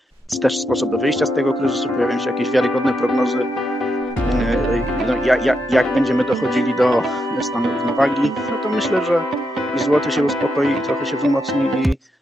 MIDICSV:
0, 0, Header, 1, 7, 480
1, 0, Start_track
1, 0, Key_signature, 0, "major"
1, 0, Tempo, 480000
1, 327, Time_signature, 4, 2, 24, 8
1, 11925, End_track
2, 0, Start_track
2, 0, Title_t, "Flute section"
2, 0, Program_c, 0, 73
2, 331, Note_on_c, 0, 62, 76
2, 331, Note_on_c, 0, 69, 68
2, 331, Note_on_c, 0, 72, 64
2, 332, Note_on_c, 0, 77, 80
2, 1992, Note_off_c, 0, 62, 0
2, 1992, Note_off_c, 0, 69, 0
2, 1992, Note_off_c, 0, 72, 0
2, 1992, Note_off_c, 0, 77, 0
2, 2003, Note_on_c, 0, 79, 77
2, 2004, Note_on_c, 0, 62, 72
2, 2005, Note_on_c, 0, 67, 65
2, 2005, Note_on_c, 0, 71, 61
2, 4143, Note_off_c, 0, 79, 0
2, 4144, Note_off_c, 0, 62, 0
2, 4144, Note_off_c, 0, 67, 0
2, 4144, Note_off_c, 0, 71, 0
2, 4166, Note_on_c, 0, 65, 77
2, 4166, Note_on_c, 0, 74, 72
2, 4167, Note_on_c, 0, 72, 69
2, 4167, Note_on_c, 0, 81, 85
2, 5829, Note_off_c, 0, 65, 0
2, 5830, Note_off_c, 0, 72, 0
2, 5830, Note_off_c, 0, 81, 0
2, 5846, Note_on_c, 0, 71, 62
2, 5847, Note_on_c, 0, 67, 74
2, 5847, Note_on_c, 0, 83, 76
2, 7770, Note_off_c, 0, 71, 0
2, 7786, Note_off_c, 0, 74, 0
2, 8007, Note_on_c, 0, 76, 71
2, 8008, Note_on_c, 0, 60, 73
2, 9607, Note_off_c, 0, 83, 0
2, 9924, Note_on_c, 0, 81, 87
2, 11528, Note_off_c, 0, 67, 0
2, 11809, Note_off_c, 0, 60, 0
2, 11809, Note_off_c, 0, 76, 0
2, 11846, Note_on_c, 0, 65, 80
2, 11846, Note_on_c, 0, 72, 71
2, 11846, Note_on_c, 0, 74, 70
2, 11925, Note_off_c, 0, 65, 0
2, 11925, Note_off_c, 0, 72, 0
2, 11925, Note_off_c, 0, 74, 0
2, 11925, Note_off_c, 0, 81, 0
2, 11925, End_track
3, 0, Start_track
3, 0, Title_t, "Clean electric guitar"
3, 0, Program_c, 1, 27
3, 4404, Note_on_c, 1, 57, 75
3, 4488, Note_off_c, 1, 57, 0
3, 4524, Note_on_c, 1, 60, 78
3, 4608, Note_off_c, 1, 60, 0
3, 4643, Note_on_c, 1, 62, 77
3, 4727, Note_off_c, 1, 62, 0
3, 5003, Note_on_c, 1, 64, 76
3, 5087, Note_off_c, 1, 64, 0
3, 5123, Note_on_c, 1, 65, 78
3, 5207, Note_off_c, 1, 65, 0
3, 5482, Note_on_c, 1, 62, 71
3, 5566, Note_off_c, 1, 62, 0
3, 5723, Note_on_c, 1, 60, 73
3, 5807, Note_off_c, 1, 60, 0
3, 5965, Note_on_c, 1, 62, 74
3, 6048, Note_off_c, 1, 62, 0
3, 6325, Note_on_c, 1, 57, 78
3, 6408, Note_off_c, 1, 57, 0
3, 6444, Note_on_c, 1, 59, 78
3, 6528, Note_off_c, 1, 59, 0
3, 6564, Note_on_c, 1, 62, 79
3, 6647, Note_off_c, 1, 62, 0
3, 6924, Note_on_c, 1, 64, 80
3, 7007, Note_off_c, 1, 64, 0
3, 7044, Note_on_c, 1, 64, 72
3, 7127, Note_off_c, 1, 64, 0
3, 7404, Note_on_c, 1, 62, 70
3, 7487, Note_off_c, 1, 62, 0
3, 7643, Note_on_c, 1, 59, 74
3, 7727, Note_off_c, 1, 59, 0
3, 7884, Note_on_c, 1, 62, 78
3, 7967, Note_off_c, 1, 62, 0
3, 8243, Note_on_c, 1, 57, 82
3, 8327, Note_off_c, 1, 57, 0
3, 8364, Note_on_c, 1, 59, 78
3, 8448, Note_off_c, 1, 59, 0
3, 8484, Note_on_c, 1, 60, 79
3, 8567, Note_off_c, 1, 60, 0
3, 8846, Note_on_c, 1, 62, 81
3, 8928, Note_off_c, 1, 62, 0
3, 8966, Note_on_c, 1, 64, 75
3, 9049, Note_off_c, 1, 64, 0
3, 9327, Note_on_c, 1, 62, 70
3, 9409, Note_off_c, 1, 62, 0
3, 9566, Note_on_c, 1, 60, 73
3, 9649, Note_off_c, 1, 60, 0
3, 9808, Note_on_c, 1, 62, 75
3, 9890, Note_off_c, 1, 62, 0
3, 10170, Note_on_c, 1, 59, 78
3, 10251, Note_off_c, 1, 59, 0
3, 10288, Note_on_c, 1, 60, 78
3, 10370, Note_off_c, 1, 60, 0
3, 10409, Note_on_c, 1, 62, 80
3, 10490, Note_off_c, 1, 62, 0
3, 10766, Note_on_c, 1, 64, 77
3, 10849, Note_off_c, 1, 64, 0
3, 10887, Note_on_c, 1, 64, 74
3, 10969, Note_off_c, 1, 64, 0
3, 11248, Note_on_c, 1, 62, 70
3, 11330, Note_off_c, 1, 62, 0
3, 11487, Note_on_c, 1, 60, 72
3, 11569, Note_off_c, 1, 60, 0
3, 11727, Note_on_c, 1, 59, 74
3, 11810, Note_off_c, 1, 59, 0
3, 11925, End_track
4, 0, Start_track
4, 0, Title_t, "Grand piano"
4, 0, Program_c, 2, 0
4, 323, Note_on_c, 2, 60, 76
4, 326, Note_on_c, 2, 62, 70
4, 329, Note_on_c, 2, 65, 84
4, 584, Note_off_c, 2, 60, 0
4, 585, Note_off_c, 2, 62, 0
4, 587, Note_off_c, 2, 65, 0
4, 684, Note_on_c, 2, 60, 82
4, 687, Note_on_c, 2, 62, 70
4, 688, Note_on_c, 2, 65, 88
4, 858, Note_off_c, 2, 60, 0
4, 859, Note_off_c, 2, 62, 0
4, 860, Note_off_c, 2, 65, 0
4, 926, Note_on_c, 2, 60, 79
4, 929, Note_on_c, 2, 62, 76
4, 932, Note_on_c, 2, 65, 86
4, 1099, Note_off_c, 2, 60, 0
4, 1101, Note_off_c, 2, 62, 0
4, 1102, Note_off_c, 2, 65, 0
4, 1161, Note_on_c, 2, 60, 77
4, 1165, Note_on_c, 2, 62, 71
4, 1167, Note_on_c, 2, 65, 83
4, 1509, Note_off_c, 2, 60, 0
4, 1511, Note_off_c, 2, 62, 0
4, 1512, Note_off_c, 2, 65, 0
4, 1644, Note_on_c, 2, 60, 82
4, 1647, Note_on_c, 2, 62, 76
4, 1649, Note_on_c, 2, 65, 88
4, 1818, Note_off_c, 2, 60, 0
4, 1820, Note_off_c, 2, 62, 0
4, 1821, Note_off_c, 2, 65, 0
4, 1887, Note_on_c, 2, 60, 78
4, 1890, Note_on_c, 2, 62, 75
4, 1893, Note_on_c, 2, 65, 88
4, 1992, Note_off_c, 2, 62, 0
4, 2005, Note_on_c, 2, 59, 83
4, 2007, Note_off_c, 2, 60, 0
4, 2007, Note_on_c, 2, 62, 79
4, 2010, Note_off_c, 2, 65, 0
4, 2011, Note_on_c, 2, 67, 93
4, 2486, Note_off_c, 2, 59, 0
4, 2487, Note_off_c, 2, 62, 0
4, 2489, Note_off_c, 2, 67, 0
4, 2604, Note_on_c, 2, 59, 82
4, 2606, Note_on_c, 2, 62, 74
4, 2610, Note_on_c, 2, 67, 91
4, 2778, Note_off_c, 2, 59, 0
4, 2779, Note_off_c, 2, 62, 0
4, 2781, Note_off_c, 2, 67, 0
4, 2844, Note_on_c, 2, 59, 83
4, 2846, Note_on_c, 2, 62, 73
4, 2849, Note_on_c, 2, 67, 88
4, 3018, Note_off_c, 2, 59, 0
4, 3019, Note_off_c, 2, 62, 0
4, 3020, Note_off_c, 2, 67, 0
4, 3084, Note_on_c, 2, 59, 79
4, 3086, Note_on_c, 2, 62, 76
4, 3089, Note_on_c, 2, 67, 90
4, 3431, Note_off_c, 2, 59, 0
4, 3432, Note_off_c, 2, 62, 0
4, 3433, Note_off_c, 2, 67, 0
4, 3564, Note_on_c, 2, 59, 82
4, 3566, Note_on_c, 2, 62, 74
4, 3570, Note_on_c, 2, 67, 89
4, 3738, Note_off_c, 2, 59, 0
4, 3739, Note_off_c, 2, 62, 0
4, 3741, Note_off_c, 2, 67, 0
4, 3804, Note_on_c, 2, 59, 84
4, 3806, Note_on_c, 2, 62, 75
4, 3807, Note_on_c, 2, 67, 89
4, 4064, Note_off_c, 2, 59, 0
4, 4066, Note_off_c, 2, 62, 0
4, 4066, Note_off_c, 2, 67, 0
4, 4163, Note_on_c, 2, 60, 78
4, 4166, Note_on_c, 2, 62, 75
4, 4168, Note_on_c, 2, 65, 86
4, 4424, Note_off_c, 2, 60, 0
4, 4426, Note_off_c, 2, 62, 0
4, 4426, Note_off_c, 2, 65, 0
4, 4526, Note_on_c, 2, 60, 80
4, 4528, Note_on_c, 2, 62, 75
4, 4531, Note_on_c, 2, 65, 93
4, 4785, Note_off_c, 2, 60, 0
4, 4786, Note_off_c, 2, 62, 0
4, 4788, Note_off_c, 2, 65, 0
4, 4884, Note_on_c, 2, 60, 79
4, 4888, Note_on_c, 2, 62, 70
4, 4890, Note_on_c, 2, 65, 86
4, 4972, Note_off_c, 2, 60, 0
4, 4974, Note_off_c, 2, 62, 0
4, 4975, Note_off_c, 2, 65, 0
4, 5007, Note_on_c, 2, 60, 80
4, 5010, Note_on_c, 2, 62, 71
4, 5013, Note_on_c, 2, 65, 90
4, 5525, Note_off_c, 2, 60, 0
4, 5526, Note_off_c, 2, 62, 0
4, 5528, Note_off_c, 2, 65, 0
4, 5725, Note_on_c, 2, 60, 81
4, 5727, Note_on_c, 2, 62, 76
4, 5730, Note_on_c, 2, 65, 93
4, 5832, Note_off_c, 2, 62, 0
4, 5845, Note_on_c, 2, 59, 83
4, 5846, Note_off_c, 2, 60, 0
4, 5846, Note_on_c, 2, 62, 77
4, 5848, Note_off_c, 2, 65, 0
4, 5850, Note_on_c, 2, 67, 92
4, 6326, Note_off_c, 2, 59, 0
4, 6326, Note_off_c, 2, 62, 0
4, 6328, Note_off_c, 2, 67, 0
4, 6446, Note_on_c, 2, 59, 85
4, 6450, Note_on_c, 2, 62, 78
4, 6452, Note_on_c, 2, 67, 93
4, 6706, Note_off_c, 2, 59, 0
4, 6707, Note_off_c, 2, 62, 0
4, 6708, Note_off_c, 2, 67, 0
4, 6805, Note_on_c, 2, 59, 77
4, 6806, Note_on_c, 2, 62, 74
4, 6808, Note_on_c, 2, 83, 67
4, 6810, Note_on_c, 2, 67, 86
4, 6892, Note_off_c, 2, 59, 0
4, 6893, Note_off_c, 2, 62, 0
4, 6895, Note_off_c, 2, 67, 0
4, 6919, Note_off_c, 2, 83, 0
4, 6926, Note_on_c, 2, 59, 77
4, 6927, Note_on_c, 2, 81, 70
4, 6929, Note_on_c, 2, 62, 77
4, 6930, Note_on_c, 2, 67, 88
4, 7038, Note_off_c, 2, 81, 0
4, 7048, Note_on_c, 2, 79, 73
4, 7445, Note_off_c, 2, 59, 0
4, 7446, Note_off_c, 2, 62, 0
4, 7447, Note_off_c, 2, 67, 0
4, 7494, Note_off_c, 2, 79, 0
4, 7527, Note_on_c, 2, 74, 73
4, 7645, Note_on_c, 2, 59, 83
4, 7649, Note_on_c, 2, 62, 78
4, 7650, Note_on_c, 2, 64, 89
4, 7905, Note_off_c, 2, 59, 0
4, 7907, Note_off_c, 2, 62, 0
4, 7907, Note_off_c, 2, 64, 0
4, 7973, Note_off_c, 2, 74, 0
4, 8004, Note_on_c, 2, 60, 84
4, 8006, Note_on_c, 2, 64, 75
4, 8010, Note_on_c, 2, 71, 85
4, 8264, Note_off_c, 2, 60, 0
4, 8266, Note_off_c, 2, 64, 0
4, 8267, Note_off_c, 2, 71, 0
4, 8364, Note_on_c, 2, 60, 83
4, 8367, Note_on_c, 2, 64, 79
4, 8369, Note_on_c, 2, 71, 93
4, 8625, Note_off_c, 2, 60, 0
4, 8626, Note_off_c, 2, 64, 0
4, 8627, Note_off_c, 2, 71, 0
4, 8724, Note_on_c, 2, 60, 78
4, 8728, Note_on_c, 2, 64, 71
4, 8729, Note_on_c, 2, 74, 87
4, 8812, Note_off_c, 2, 60, 0
4, 8814, Note_off_c, 2, 64, 0
4, 8814, Note_off_c, 2, 74, 0
4, 8845, Note_on_c, 2, 60, 82
4, 8848, Note_on_c, 2, 64, 73
4, 8850, Note_on_c, 2, 71, 93
4, 9364, Note_off_c, 2, 60, 0
4, 9365, Note_off_c, 2, 64, 0
4, 9366, Note_off_c, 2, 71, 0
4, 9565, Note_on_c, 2, 60, 83
4, 9568, Note_on_c, 2, 64, 76
4, 9571, Note_on_c, 2, 71, 97
4, 9825, Note_off_c, 2, 60, 0
4, 9826, Note_off_c, 2, 64, 0
4, 9828, Note_off_c, 2, 71, 0
4, 9923, Note_on_c, 2, 60, 83
4, 9926, Note_on_c, 2, 64, 74
4, 9928, Note_on_c, 2, 71, 89
4, 10184, Note_off_c, 2, 60, 0
4, 10185, Note_off_c, 2, 64, 0
4, 10186, Note_off_c, 2, 71, 0
4, 10286, Note_on_c, 2, 60, 83
4, 10289, Note_on_c, 2, 64, 77
4, 10291, Note_on_c, 2, 71, 97
4, 10545, Note_off_c, 2, 60, 0
4, 10547, Note_off_c, 2, 64, 0
4, 10548, Note_off_c, 2, 71, 0
4, 10644, Note_on_c, 2, 60, 78
4, 10646, Note_on_c, 2, 64, 72
4, 10649, Note_on_c, 2, 71, 84
4, 10732, Note_off_c, 2, 60, 0
4, 10732, Note_off_c, 2, 64, 0
4, 10734, Note_off_c, 2, 71, 0
4, 10765, Note_on_c, 2, 60, 78
4, 10767, Note_on_c, 2, 64, 77
4, 10769, Note_on_c, 2, 71, 88
4, 11284, Note_off_c, 2, 60, 0
4, 11285, Note_off_c, 2, 64, 0
4, 11286, Note_off_c, 2, 71, 0
4, 11484, Note_on_c, 2, 60, 83
4, 11485, Note_on_c, 2, 64, 73
4, 11488, Note_on_c, 2, 72, 94
4, 11744, Note_off_c, 2, 60, 0
4, 11745, Note_off_c, 2, 64, 0
4, 11747, Note_off_c, 2, 72, 0
4, 11844, Note_on_c, 2, 62, 83
4, 11847, Note_on_c, 2, 65, 74
4, 11848, Note_on_c, 2, 72, 87
4, 11925, Note_off_c, 2, 62, 0
4, 11925, Note_off_c, 2, 65, 0
4, 11925, Note_off_c, 2, 72, 0
4, 11925, End_track
5, 0, Start_track
5, 0, Title_t, "Impact"
5, 0, Program_c, 3, 103
5, 4166, Note_on_c, 3, 60, 80
5, 6086, Note_off_c, 3, 60, 0
5, 11925, End_track
6, 0, Start_track
6, 0, Title_t, "Muted clean electric guitar strokes"
6, 4286, Note_on_c, 9, 29, 41
6, 4386, Note_off_c, 9, 29, 0
6, 4884, Note_on_c, 9, 29, 45
6, 4984, Note_off_c, 9, 29, 0
6, 5244, Note_on_c, 9, 29, 43
6, 5344, Note_off_c, 9, 29, 0
6, 5844, Note_on_c, 9, 29, 44
6, 5944, Note_off_c, 9, 29, 0
6, 6204, Note_on_c, 9, 29, 42
6, 6304, Note_off_c, 9, 29, 0
6, 6804, Note_on_c, 9, 29, 45
6, 6904, Note_off_c, 9, 29, 0
6, 7164, Note_on_c, 9, 29, 44
6, 7264, Note_off_c, 9, 29, 0
6, 7764, Note_on_c, 9, 29, 46
6, 7864, Note_off_c, 9, 29, 0
6, 8124, Note_on_c, 9, 29, 41
6, 8224, Note_off_c, 9, 29, 0
6, 8726, Note_on_c, 9, 29, 42
6, 8826, Note_off_c, 9, 29, 0
6, 9086, Note_on_c, 9, 29, 42
6, 9186, Note_off_c, 9, 29, 0
6, 9688, Note_on_c, 9, 29, 43
6, 9788, Note_off_c, 9, 29, 0
6, 10049, Note_on_c, 9, 29, 41
6, 10149, Note_off_c, 9, 29, 0
6, 10649, Note_on_c, 9, 29, 43
6, 10749, Note_off_c, 9, 29, 0
6, 11008, Note_on_c, 9, 29, 45
6, 11108, Note_off_c, 9, 29, 0
6, 11607, Note_on_c, 9, 29, 43
6, 11707, Note_off_c, 9, 29, 0
6, 11925, End_track
7, 0, Start_track
7, 0, Title_t, "Drums"
7, 11847, Note_on_c, 9, 36, 114
7, 11925, Note_off_c, 9, 36, 0
7, 11925, End_track
0, 0, End_of_file